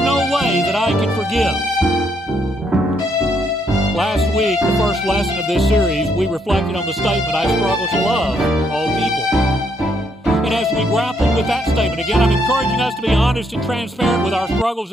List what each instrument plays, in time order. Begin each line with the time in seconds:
Already playing: grand piano F2 C#3 F3 A#3 F4, upright bass F2, violin section F5
0.19 violin section G5
0.40 grand piano F2 C#3 F3 A#3 F4, upright bass F2, violin section F5
0.66 violin section E5
0.86 upright bass G1, grand piano G1 G2 D3 G3 A#3 G4, violin section D5
1.15 violin section G5
1.34 upright bass D2, grand piano D2 D3 G3 A#3 G4
1.81 upright bass F2, grand piano F2 D#3 F3 A3 C4 F4
2.27 upright bass C2, grand piano C2 C3 D#3 A3 C4 F4
2.57 grand piano D#2
2.62 grand piano E2
2.67 grand piano F2
2.72 upright bass F#1, grand piano F#2 D3 F#3 A3 C4 F#4
3.00 violin section E5
3.20 upright bass F#1, grand piano F#2 D3 F#3 A3 C4 F#4
3.67 upright bass G1, grand piano G1 G2 D3 G3 B3 G4, violin section F5
3.98 violin section D5
4.14 upright bass D2, grand piano D2 D3 G3 B3 G4, violin section E5
4.45 violin section F5
4.61 upright bass C2, grand piano C2 C3 F3 A3 F4
4.95 violin section G5
5.08 grand piano C2 C3 F3 A3 F4, upright bass C2
5.31 violin section F5
5.54 grand piano C2 C3 D3 G3 C4 E4, upright bass C2, violin section E5
6.02 grand piano G1 G2 D3 G3 C4 E4, upright bass G1
6.49 grand piano F2 F3 G3 C4 G4, upright bass F2, string section C4 F4 G4
6.74 violin section F5
6.96 grand piano C2 C3 F3 G3 C4 G4, upright bass C2, string section C4 F4 G4
7.44 grand piano A#1 A#2 F3 A#3 D4 A4, upright bass A#1, string section A#3 D4 A4, violin section G5
7.69 violin section A5
7.91 upright bass F1, grand piano F1 F2 F3 A#3 D4 A4, string section A#3 D4 A4, violin section F5
8.15 violin section E5
8.21 grand piano C2, upright bass C2
8.27 grand piano C#2, upright bass C#2
8.33 grand piano D2, upright bass D2, violin section D5
8.38 grand piano D#2 D#3 A#3 D4 G4, upright bass D#2, string section D4 D#4 G4
8.62 violin section G5
8.85 grand piano A#1 A#2 D#3 A#3 D4 G4, upright bass A#1, string section D4 D#4 G4
9.32 grand piano C2 C3 D3 G3 C4 E4, upright bass C2, string section C4 D4 E4
9.78 upright bass G1, grand piano G1 G2 D3 G3 C4 E4, string section C4 D4 E4
10.25 upright bass D2, grand piano D2 D3 F3 A3 E4, string section F3 D4 E4
10.48 violin section E5
10.72 grand piano A1 A2 D3 F3 A3 E4, upright bass A1, string section F3 D4 E4
11.17 upright bass D2, grand piano D2 C3 D3 F3 A#3 D4, string section A#3 C4 D4, violin section F5
11.42 violin section G5
11.64 upright bass D2, grand piano D2 C3 D3 F3 A#3 D4, string section A#3 C4 D4, violin section E5
11.99 violin section F5
12.11 upright bass C2, grand piano C2 C3 F3 A3 F4, string section A3 C4 F4, violin section A5
12.59 upright bass C2, grand piano C2 C3 F3 A3 F4, string section A3 C4 F4
13.06 grand piano C2 C3 D3 G3 C4 E4, upright bass C2, string section C4 D4 E4
13.54 upright bass G1, grand piano G1 G2 D3 G3 C4 E4, string section C4 D4 E4
14.01 grand piano F2 D3 F3 A3 C4 F4, upright bass F2, string section A3 D4 F4, violin section G5
14.49 upright bass C2, grand piano C2 C3 D3 A3 C4 F4, string section A3 D4 F4, violin section F5